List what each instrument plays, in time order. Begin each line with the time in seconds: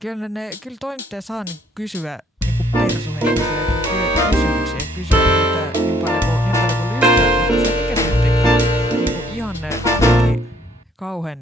0.52 closed hi-hat
0.99 closed hi-hat
1.47 closed hi-hat
1.95 closed hi-hat
2.41 upright bass A#1, kick, ride
2.72 grand piano A#3 C4 D4 F4 A4, trumpet section F4 A#4 D5 A5
2.88 upright bass A1, hi-hat pedal, ride
3.20 grand piano A#3 B3 D#4 F4 A#4, ride
3.25 saxophone section A3 D4 F4 C5
3.36 upright bass G1, saxophone section F3 D#4, kick, snare, ride
3.40 saxophone section A#4 B4
3.68 kick
3.84 saxophone section A#3 D#4 G4 C#5, cross-stick, hi-hat pedal, ride
4.14 upright bass C#2, saxophone section B3 F4 A#4 D#5, trumpet section D#4 C5 D5 F5, snare, ride
4.30 upright bass C2, grand piano A#3 C4 D4 D#4 G4, saxophone section A#3 D#4 G4 C5, kick, ride
4.78 upright bass D#2, hi-hat pedal, ride
5.11 saxophone section G3 C4 D#4 A4, kick, ride
5.26 upright bass F2
5.74 grand piano A3 C4 D#4 F4 A4, cross-stick, hi-hat pedal, ride
6.05 trumpet section F4 A#4 D5 A5, ride
6.22 upright bass A#1, kick, ride
6.53 trumpet section F4 A#4 D5 A5, snare
6.69 hi-hat pedal, ride
7.01 grand piano A#3 C4 D4 F4 A4, saxophone section A#3 F4 A4 C5, ride
7.17 upright bass F1, kick, ride
7.49 saxophone section F3 D4 A4 A#4, grand piano A#3 C4 D4 F4 A4
7.64 cross-stick, hi-hat pedal, ride
7.96 saxophone section F3 D4 A4 A#4, snare, ride
8.11 upright bass A#1
8.43 grand piano A#3 C4 D4 F4 A4, trumpet section F4 A#4 D5 A5
8.59 hi-hat pedal, ride
8.90 grand piano A#3 C4 D4 F4 A4, muted upright bass stroke, ride
9.06 upright bass F1, kick, ride
9.54 hi-hat pedal
9.70 snare
9.85 trumpet section F4 A#4 D5 A5, snare
9.99 upright bass A#1, saxophone section F3 A3 D4 A#4, grand piano A#3 C4 D4 F4 A4, trumpet section F4 A#4 D5 A5, snare